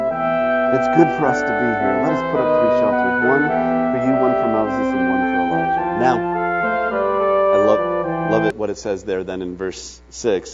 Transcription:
0.10 0.38 E3 medium
0.10 1.21 B3 medium
0.10 0.94 E5 loud
0.10 0.66 G5 medium
0.38 0.66 B2 medium
0.67 0.79 C3 medium
0.67 1.25 G5 medium
0.95 1.22 B2 medium
0.95 1.23 G4 medium
1.23 1.78 A2 medium
1.23 1.81 D4 medium
1.23 2.06 A4 medium
1.23 1.79 F#5 medium
1.79 2.07 C3 medium
1.79 2.16 C4 medium
1.79 2.15 E5 medium
2.07 2.35 E3 medium
2.07 2.35 C5 medium
2.35 2.63 D#3 medium
2.35 3.45 B3 medium
2.35 3.19 B4 loud
2.35 2.88 D#5 medium
2.64 2.94 C3 medium
2.92 3.20 B2 medium
2.92 3.48 F#5 medium
3.20 3.49 D#3 medium
3.20 3.48 A4 medium
3.49 3.85 E3 medium
3.49 4.05 B3 medium
3.49 3.85 G4 medium
3.49 4.05 E5 medium
4.06 4.37 B2 medium
4.06 4.63 G3 medium
4.06 4.60 G4 medium
4.06 4.63 E5 medium
4.35 4.64 D3 medium
4.64 5.46 C4 loud
4.64 4.91 C5 medium
4.64 5.79 G5 medium
4.93 5.06 G4 medium
5.21 5.34 A4 medium
5.50 5.62 E3 medium
5.50 5.78 G4 medium
5.77 6.61 F3 loud
5.77 6.36 F4 medium
5.77 6.34 A5 medium
6.34 6.62 A4 medium
6.34 6.90 F5 medium
6.62 6.91 A3 medium
6.62 6.91 C5 medium
6.91 7.74 G3 loud
6.91 7.19 B4 medium
6.91 8.02 D5 medium
7.20 7.32 A4 medium
7.48 7.76 G4 medium
7.75 8.03 F3 medium
7.75 8.04 B4 medium
8.04 8.50 E3 medium
8.04 8.50 C5 medium
8.04 8.50 G5 medium

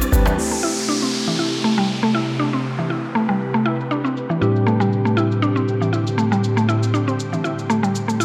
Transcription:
0.01 0.12 C4 medium
0.01 shaker medium
0.12 0.29 G1 medium
0.12 0.35 G3 medium
0.12 0.35 C4 medium
0.12 0.35 D4 medium
0.12 0.35 B4 loud
0.12 djembe tone medium
0.12 shaker medium
0.26 0.37 E3 medium
0.26 djembe slap loud
0.26 shaker medium
0.38 4.37 C3 medium
0.38 4.38 A3 medium
0.38 2.38 A3 medium
0.38 4.38 C4 medium
0.38 4.38 E4 medium
0.38 4.38 G4 medium
0.38 8.24 G4 medium
0.38 downlifter medium
0.51 0.58 A3 medium
0.63 0.76 E4 loud
0.89 0.96 D4 medium
1.02 1.13 C4 medium
1.28 1.38 E3 medium
1.39 1.52 E4 medium
1.64 1.72 A3 medium
1.78 1.88 G3 loud
1.90 shaker medium
2.03 2.09 A3 medium
2.15 2.28 E4 loud
2.40 2.47 D4 loud
2.40 4.39 B4 medium
2.40 shaker medium
2.53 2.64 C4 medium
2.66 shaker medium
2.79 2.90 E3 medium
2.79 shaker medium
2.90 3.03 E4 medium
2.90 shaker soft
3.05 shaker medium
3.15 3.23 A3 loud
3.15 shaker medium
3.29 3.39 G3 loud
3.29 shaker soft
3.41 shaker soft
3.54 3.60 A3 loud
3.54 shaker soft
3.66 3.79 E4 loud
3.66 shaker soft
3.80 shaker medium
3.91 3.98 D4 medium
3.91 shaker medium
4.05 4.16 C4 medium
4.05 shaker medium
4.17 shaker medium
4.30 4.41 E3 medium
4.30 shaker medium
4.41 8.24 A2 medium
4.41 8.24 D3 medium
4.41 8.24 G3 medium
4.41 8.24 C4 medium
4.41 8.24 D4 medium
4.41 4.55 E4 medium
4.41 8.24 G4 medium
4.41 shaker medium
4.56 shaker medium
4.67 4.74 A3 loud
4.67 shaker medium
4.80 4.91 G3 loud
4.80 shaker medium
4.93 shaker soft
5.05 5.12 A3 medium
5.05 shaker soft
5.17 5.30 E4 medium
5.17 shaker medium
5.32 shaker soft
5.42 5.50 D4 loud
5.42 shaker soft
5.56 5.67 C4 medium
5.56 shaker soft
5.68 shaker medium
5.82 5.92 E3 medium
5.82 shaker medium
5.93 6.06 E4 medium
5.93 shaker medium
6.07 shaker medium
6.18 6.25 A3 loud
6.18 shaker medium
6.32 6.42 G3 loud
6.32 shaker medium
6.44 shaker medium
6.57 6.63 A3 medium
6.57 shaker soft
6.69 6.82 E4 loud
6.69 shaker soft
6.83 shaker medium
6.94 7.01 D4 medium
6.94 shaker soft
7.08 7.18 C4 medium
7.08 shaker soft
7.20 shaker medium
7.33 7.44 E3 medium
7.33 shaker medium
7.44 7.57 E4 medium
7.44 shaker soft
7.59 shaker medium
7.70 7.77 A3 loud
7.70 shaker medium
7.83 7.93 G3 loud
7.83 shaker medium
7.95 shaker medium
8.08 8.14 A3 medium
8.08 shaker medium
8.20 8.24 E4 loud
8.20 shaker medium

